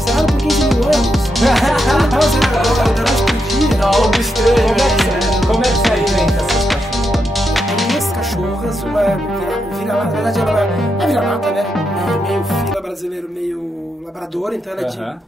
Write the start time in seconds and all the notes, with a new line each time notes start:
Already playing: G2 G4 D5 G5 A#5
0.07 G1 A#3, open hi-hat, tambourine
0.18 G1, closed hi-hat, tambourine
0.28 D4, kick, closed hi-hat, tambourine
0.40 G1, closed hi-hat
0.50 G1 G3, open hi-hat, tambourine
0.61 G1 D#4, closed hi-hat, tambourine
0.71 G3, kick, closed hi-hat, tambourine
0.82 G1 F3, closed hi-hat
0.93 G1 A#3, open hi-hat, tambourine
1.04 G1, closed hi-hat, tambourine
1.14 G3, kick, closed hi-hat, tambourine
1.25 G1 F3, closed hi-hat
1.35 G1 A#3, open hi-hat, tambourine
1.47 G1, closed hi-hat, tambourine
1.57 G3, kick, clap, closed hi-hat, tambourine
1.68 G1, closed hi-hat
1.78 G1 A#3, open hi-hat, tambourine
1.89 G1, closed hi-hat, tambourine
2.00 D4, kick, closed hi-hat, tambourine
2.11 G1, closed hi-hat
2.21 G1 G3, open hi-hat, tambourine
2.32 G1 D#4, closed hi-hat, tambourine
2.43 G3, kick, clap, closed hi-hat, tambourine
2.54 G1 F3, closed hi-hat
2.64 G1 A#3, open hi-hat, tambourine
2.75 G1, closed hi-hat, tambourine
2.85 G3, kick, closed hi-hat, tambourine
2.97 G1, closed hi-hat
3.07 G1 A#3, clap, open hi-hat, tambourine
3.18 G1, closed hi-hat, tambourine
3.28 D4, kick, clap, closed hi-hat, tambourine
3.39 G1, closed hi-hat
3.50 G1 G3, open hi-hat, tambourine
3.61 G1 D#4, closed hi-hat, tambourine
3.71 G3, kick, closed hi-hat, tambourine
3.82 G1 F3, closed hi-hat
3.92 G1 A#3, open hi-hat, tambourine
4.04 G1, closed hi-hat, tambourine
4.14 G3, kick, clap, closed hi-hat, tambourine
4.25 G1, closed hi-hat
4.35 G1 A#3, open hi-hat, tambourine
4.46 G1, closed hi-hat, tambourine
4.57 D4, kick, closed hi-hat, tambourine
4.68 G1, closed hi-hat
4.78 G1 G3, open hi-hat, tambourine
4.89 G1 D#4, closed hi-hat, tambourine
5.00 G3, kick, clap, closed hi-hat, tambourine
5.11 G1 F3, closed hi-hat
5.21 G1 A#3, open hi-hat, tambourine
5.32 G1, closed hi-hat, tambourine
5.43 G3, kick, closed hi-hat, tambourine
5.54 G1, closed hi-hat
5.64 G1 A#3, open hi-hat, tambourine
5.75 G1, closed hi-hat, tambourine
5.85 D4, kick, clap, closed hi-hat, tambourine
5.97 G1, closed hi-hat
6.07 G1 G3, open hi-hat, tambourine
6.18 G1 D#4, closed hi-hat, tambourine
6.28 G3, kick, closed hi-hat, tambourine
6.39 G1 F3, closed hi-hat
6.50 G1 A#3, clap, open hi-hat, tambourine
6.61 G1, closed hi-hat, tambourine
6.71 G3, kick, clap, closed hi-hat
6.82 G1, closed hi-hat
6.93 G1 A#3, open hi-hat, tambourine
7.04 G1, closed hi-hat, tambourine
7.14 D4, kick, closed hi-hat, tambourine
7.25 G1, closed hi-hat
7.35 G1 G3, open hi-hat, tambourine
7.47 G1 D#4, closed hi-hat, tambourine
7.57 G3, snare, clap, closed hi-hat, tambourine
7.68 F3, snare, closed hi-hat
7.78 A#3, snare, open hi-hat, tambourine
7.89 snare, closed hi-hat, tambourine
8.00 G2 G3, sub drop
8.11 F3
8.21 A#3
8.32 mid tom
8.43 G3
8.64 A#3, mid tom
8.86 D4
9.07 G3, mid tom
9.18 D#4
9.28 G3
9.39 F3
9.50 A#3
9.71 G3
9.93 A#3
10.04 mid tom
10.14 D4
10.35 G3, mid tom
10.47 D#4
10.57 G3
10.68 F3
10.78 A#3, mid tom
11.00 G3
11.21 A#3
11.43 D4
11.64 G3
11.75 D#4, mid tom
11.85 G3
11.97 F3
12.07 A#3, mid tom
12.28 G3
12.50 A#3, mid tom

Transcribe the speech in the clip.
Zeraram por 15 mil anos. Não pode zerar agora, da noite pro dia. Algo estranho Como é que você, né? Como é que você alimenta seus cachorros, Balu? Eu tenho duas cachorras, uma é vira, vira-lata, na verdade ela é uma- é vira-lata, né? Me- Meio fila brasileiro, meio labrador, então ela é de